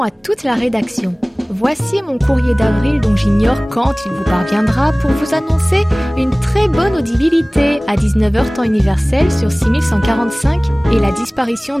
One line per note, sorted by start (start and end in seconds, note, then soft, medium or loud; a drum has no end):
0.56 snare medium
0.82 snare medium
0.98 snare medium
1.23 snare medium
1.39 snare medium
1.64 snare medium
1.80 1.99 A#4 medium
1.80 mid tom medium
2.20 2.58 C#2 loud
2.20 3.00 B4 medium
2.20 kick loud
2.20 closed hi-hat medium
2.46 2.53 C#3 medium
2.61 2.99 A#1 medium
2.61 2.76 G#3 medium
2.61 2.72 G#3 medium
2.61 2.88 C#4 loud
2.61 2.76 C#4 medium
2.61 2.73 C#4 medium
2.61 2.88 E4 medium
2.61 2.73 E4 medium
2.61 2.77 E4 medium
2.61 2.88 G#4 loud
2.61 kick medium
2.61 closed hi-hat medium
2.87 2.94 C#3 medium
2.98 3.03 D#5 medium
3.03 3.62 G#1 medium
3.03 3.46 C#5 medium
3.03 kick loud
3.03 cross-stick loud
3.03 closed hi-hat loud
3.28 3.35 C#3 medium
3.28 closed hi-hat soft
3.43 3.58 G#3 medium
3.43 3.55 G#3 medium
3.43 3.70 C#4 medium
3.43 3.58 C#4 medium
3.43 3.55 C#4 medium
3.43 3.70 E4 medium
3.43 3.55 E4 medium
3.43 3.59 E4 medium
3.43 3.71 G#4 loud
3.43 3.64 D#5 medium
3.43 kick medium
3.43 closed hi-hat medium
3.69 3.76 C#3 medium
3.69 closed hi-hat soft
3.85 4.28 C#5 loud
3.85 kick medium
3.85 closed hi-hat medium
4.11 4.17 C#3 medium
4.11 4.17 E4 soft
4.11 4.17 G#4 soft
4.26 4.41 G#3 medium
4.26 4.37 G#3 medium
4.26 4.52 C#4 medium
4.26 4.37 C#4 medium
4.26 4.41 C#4 medium
4.26 4.37 E4 medium
4.26 4.53 E4 medium
4.26 4.41 E4 medium
4.26 4.53 G#4 loud
4.26 4.70 D#5 loud
4.26 kick medium
4.26 closed hi-hat medium
4.51 muted clean electric guitar stroke soft
4.51 cross-stick medium
4.51 closed hi-hat medium
4.68 5.05 A#1 medium
4.68 5.37 C#5 medium
4.68 kick loud
4.68 cross-stick loud
4.68 closed hi-hat medium
4.93 5.00 C#3 medium
4.93 closed hi-hat soft
5.08 5.19 G#3 medium
5.08 5.23 G#3 medium
5.08 5.35 C#4 medium
5.08 5.19 C#4 medium
5.08 5.23 C#4 medium
5.08 5.19 E4 medium
5.08 5.35 E4 medium
5.08 5.23 E4 medium
5.08 5.35 G#4 medium
5.08 kick medium
5.08 open hi-hat medium
5.34 5.40 C#3 medium
5.34 6.95 G#4 medium
5.34 closed hi-hat soft
5.49 5.91 E2 medium
5.49 kick loud
5.49 closed hi-hat medium
5.75 5.82 E2 medium
5.75 5.82 B2 medium
5.90 6.28 C#2 medium
5.90 6.05 G#3 medium
5.90 6.02 G#3 medium
5.90 6.17 B3 medium
5.90 6.02 B3 medium
5.90 6.06 B3 medium
5.90 6.17 E4 medium
5.90 6.02 E4 medium
5.90 6.06 E4 medium
5.90 6.18 G#4 loud
5.90 kick medium
5.90 closed hi-hat medium
6.16 6.23 E2 medium
6.16 6.23 B2 medium
6.32 6.91 B1 medium
6.32 kick loud
6.32 cross-stick medium
6.32 closed hi-hat medium
6.58 6.64 E2 medium
6.58 6.64 B2 medium
6.58 closed hi-hat soft
6.73 6.88 G#3 medium
6.73 6.84 G#3 medium
6.73 6.99 B3 medium
6.73 6.84 B3 medium
6.73 6.88 B3 medium
6.73 6.98 E4 medium
6.73 6.84 E4 medium
6.73 6.88 E4 medium
6.73 6.98 G#4 loud
6.73 kick medium
6.73 closed hi-hat medium
6.99 7.06 E2 medium
6.99 7.05 B2 medium
6.99 7.05 E4 soft
6.99 7.05 G#4 soft
6.99 closed hi-hat soft
7.15 kick loud
7.15 closed hi-hat medium
7.40 7.47 E2 medium
7.40 7.47 B2 medium
7.55 7.66 G#3 medium
7.55 7.70 G#3 medium
7.55 7.82 B3 medium
7.55 7.66 B3 medium
7.55 7.70 B3 medium
7.55 7.66 E4 medium
7.55 7.82 E4 medium
7.55 7.71 E4 medium
7.55 7.82 G#4 medium
7.55 kick medium
7.55 closed hi-hat medium
7.80 7.87 B3 medium
7.80 7.87 E4 medium
7.80 muted clean electric guitar stroke soft
7.80 closed hi-hat medium
7.97 8.34 C#2 medium
7.97 kick loud
7.97 cross-stick loud
7.97 closed hi-hat medium
8.22 8.29 E2 soft
8.22 8.29 B2 medium
8.22 closed hi-hat soft
8.38 8.48 G#3 medium
8.38 8.52 G#3 medium
8.38 8.64 B3 medium
8.38 8.49 B3 medium
8.38 8.53 B3 medium
8.38 8.49 E4 medium
8.38 8.64 E4 medium
8.38 8.53 E4 medium
8.38 8.64 G#4 medium
8.38 kick medium
8.38 open hi-hat medium
8.64 8.70 E2 medium
8.64 8.70 B2 medium
8.64 closed hi-hat soft
8.79 9.16 C#2 medium
8.79 kick loud
8.79 closed hi-hat medium
9.05 9.11 C#3 medium
9.20 9.57 E2 medium
9.20 9.34 G#3 loud
9.20 9.31 G#3 medium
9.20 9.46 C#4 medium
9.20 9.35 C#4 medium
9.20 9.31 C#4 medium
9.20 9.46 E4 medium
9.20 9.31 E4 medium
9.20 9.35 E4 medium
9.20 9.47 G#4 loud
9.20 kick medium
9.20 closed hi-hat medium
9.45 9.52 C#3 medium
9.61 9.98 D#2 medium
9.61 10.40 B4 loud
9.61 kick loud
9.61 cross-stick loud
9.61 closed hi-hat medium
9.86 9.93 C#3 medium
9.86 closed hi-hat soft
10.02 10.13 G#3 medium
10.02 10.17 G#3 medium
10.02 10.28 C#4 medium
10.02 10.13 C#4 medium
10.02 10.17 C#4 medium
10.02 10.29 E4 medium
10.02 10.13 E4 medium
10.02 10.17 E4 loud
10.02 10.29 G#4 loud
10.02 kick medium
10.02 closed hi-hat medium
10.28 muted clean electric guitar stroke soft
10.28 closed hi-hat soft
10.44 10.80 C#2 loud
10.44 10.86 A#4 medium
10.44 kick medium
10.44 closed hi-hat medium
10.69 10.75 C#3 medium
10.69 10.75 E4 soft
10.69 10.75 G#4 soft
10.69 muted clean electric guitar stroke soft
10.84 11.07 B1 medium
10.84 10.99 G#3 medium
10.84 10.95 G#3 medium
10.84 11.11 C#4 medium
10.84 10.95 C#4 medium
10.84 10.99 C#4 medium
10.84 10.96 E4 medium
10.84 11.11 E4 medium
10.84 11.00 E4 medium
10.84 11.11 G#4 loud
10.84 11.25 G#4 loud
10.84 kick medium
10.84 open hi-hat soft
11.10 closed hi-hat medium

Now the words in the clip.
à toute la rédaction. Voici mon courrier d'avril dont j'ignore quand il vous parviendra pour vous annoncer une très bonne audibilité à 19h temps universel sur 6145 et la disparition